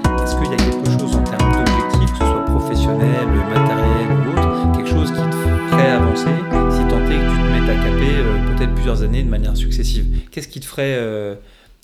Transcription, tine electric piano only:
\new Staff \with { instrumentName = "Tine electric piano" } { \time 4/4 \key e \dorian \tempo 4 = 111 << { r2 r8 fis''8 b''4 | r1 | r1 | r1 |
r1 | } \\ { <dis' fis' b'>4. r4 <dis' fis' b'>4 r8 | <cis' e' a'>4. r4 <cis' e' a'>4 r8 | <b e' g'>4. r4 <b e' g'>4 r8 | <b e' g'>1~ |
<b e' g'>1 | } >> }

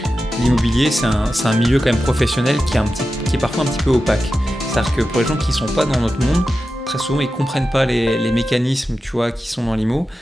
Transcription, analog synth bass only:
\new Staff \with { instrumentName = "Analog synth bass" } { \clef bass \time 4/4 \key c \mixolydian \tempo 4 = 112 a,,8 r16 a,,16 c,8 r8 a,,8 r8 a,,8 d,8~ | d,8 r16 d,16 d,8 r8 f,8 r8 d,8 bes,,8 | c,8 r16 c,16 d,8 r8 c,8 r8 c,8 bes,,8 | r1 | }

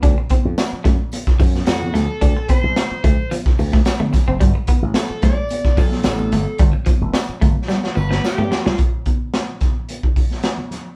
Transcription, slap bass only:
\new Staff \with { instrumentName = "Slap bass" } { \clef bass \time 4/4 \key g \major \tempo 4 = 110 d,16 r8 eis,16 r8 fis,16 r8. fis,8 eis,8 d,16 r16 | d,16 r8 c,16 r8 d,16 r8. d,8 r16 d16 r16 fis,,16 | g,,16 r8 a,,16 r8 b,,16 r8. b,,8 a,,8 g,,16 r16 | g,,16 r8 f,,16 r8 g,,16 r8. g,,8 r16 g,16 r16 c,16 |
r1 | }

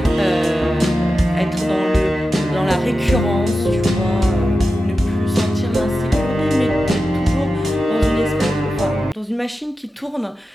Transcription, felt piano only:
<<
  \new Staff \with { instrumentName = "Felt piano" } { \time 4/4 \key ees \major \tempo 4 = 79 <bes f' ees''>8. <bes f' ees''>2 r8. <bes f' c''>8 | <aes f' c''>8. <aes f' c''>2 r8. <aes f' c''>8 | <c' ees' d''>8. <c' ees' d''>2 r8. <c' ees' d''>8 | }
  \new Staff \with { instrumentName = "Felt piano" } { \clef bass \time 4/4 \key ees \major ees'4. r2 r8 | r1 | g,4. r2 r8 | }
>>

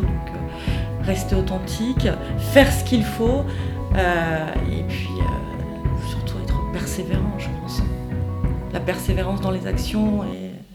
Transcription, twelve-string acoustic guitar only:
\new Staff \with { instrumentName = "Twelve-string acoustic guitar" } { \time 4/4 \key cis \dorian \tempo 4 = 93 <cis gis b e' gis'>8 <gis b e' gis'>8 <cis gis b e' gis'>16 <b e' gis'>16 <gis b e' gis'>16 <b e' gis'>8. <gis b e' gis'>8 <cis gis b e' gis'>8 <gis b e' gis'>16 <b e' gis'>16 | <fis cis' fis' b'>8 <fis cis' fis' b'>8 <fis cis' fis' b'>16 <cis' fis' b'>16 <fis cis' fis' b'>16 <cis' fis' b'>8. <fis cis' fis' b'>8 <fis cis' fis' b'>8 <fis cis' fis' b'>16 <cis' fis' b'>16 | <cis gis b e' b'>8 <gis b e' b'>8 <cis gis b e' b'>16 <b e' b'>16 <gis b e' b'>16 <b e' b'>8. <gis b e' b'>8 <cis gis b e' b'>8 <fis b dis' b'>16 <fis b dis' b'>16 | <b, dis fis b dis' b'>8 <fis b dis' b'>8 <b, dis fis b dis' b'>16 <fis b dis' b'>16 <fis b dis' b'>16 <fis b dis' b'>8. <fis b dis' b'>8 <b, dis fis b dis' b'>8 <fis b dis' b'>16 <fis b dis' b'>16 | }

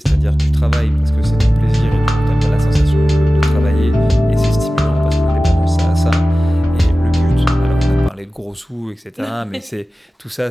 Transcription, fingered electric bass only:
\new Staff \with { instrumentName = "Fingered electric bass" } { \clef bass \time 4/4 \key e \phrygian \tempo 4 = 89 d,4.~ d,16 a,,4 a,,4~ a,,16 | d,4.~ d,16 a,,4 r16 d,4 | e,4.~ e,16 e,,4 b,,4~ b,,16 | }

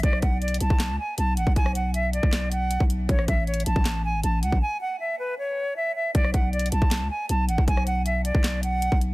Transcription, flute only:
\new Staff \with { instrumentName = "Flute" } { \time 4/4 \key b \dorian \tempo 4 = 157 d''8 fis''8 d''8 a''4 gis''8 a''8 fis''8 | gis''8 fis''8 e''8 d''4 fis''4. | cis''8 e''8 cis''8 a''4 gis''8 a''8 fis''8 | gis''8 fis''8 e''8 b'8 cis''4 e''8 e''8 |
d''8 fis''8 d''8 a''4 gis''8 a''8 fis''8 | gis''8 fis''8 e''8 d''4 fis''4. | }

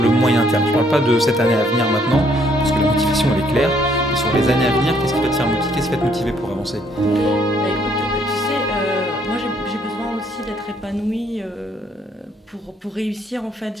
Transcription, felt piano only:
\new Staff \with { instrumentName = "Felt piano" } { \time 3/4 \key aes \major \tempo 4 = 69 aes,4 ees'4 <bes' c''>4 | des,4 ees'4 <aes' des''>4 | c,4 ees'4 <f' f''>4 | <aes, aes ees' bes' c'' bes''>2.~ |
<aes, aes ees' bes' c'' bes''>2. | }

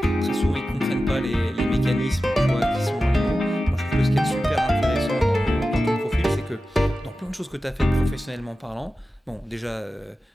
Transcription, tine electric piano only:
\new Staff \with { instrumentName = "Tine electric piano" } { \time 6/8 \key f \dorian \tempo 4. = 77 <aes c' ees' f'>4 r8 <aes c' ees' f'>4 r8 | <aes c' ees' g'>4 r8 <aes c' ees' f'>4 r8 | <aes c' ees' aes'>4 r8 <aes c' ees' aes'>4 r8 | <bes d' f' a'>4 r8 <bes d' f' a'>4 r8 |
<d' f' g'>8 r8 <d' f' g'>8 r4. | <aes c' ees' g'>8 r2 r8 | }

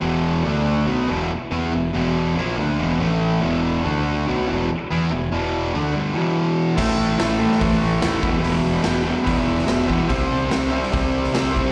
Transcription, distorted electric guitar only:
\new Staff \with { instrumentName = "Distorted electric guitar" } { \clef bass \time 4/4 \key e \minor \tempo 4 = 144 <e, b, e>4 <d a d'>4 <b, fis b>8 <e, b, e>8 r8 <e b e'>8 | <e, b,>8 <e, b, e>4 <ais, f ais>8 <d a d'>8 <e, b, e>8 <a, e a>4 | <e, b, e>4 <d a d'>4 <b, fis b>8 <e, b, e>8 r8 <e b e'>8 | <e, b,>8 <e, b, e>4 <d a d'>8 <g, d g>8 <e, b, e>4. |
<a, e a>4 <a, e a>8 <a, e a>8 <a, e a>4 <a, e a>8 <e, b, e>8 | <e, b, e>4 <e, b, e>8 <e, b, e>8 <e, b, e>4 <e, b, e>8 <e, b, e>8 | <c g c'>4 <c g c'>8 <c g c'>8 <c g c'>4 <c g c'>8 <c g c'>8 | }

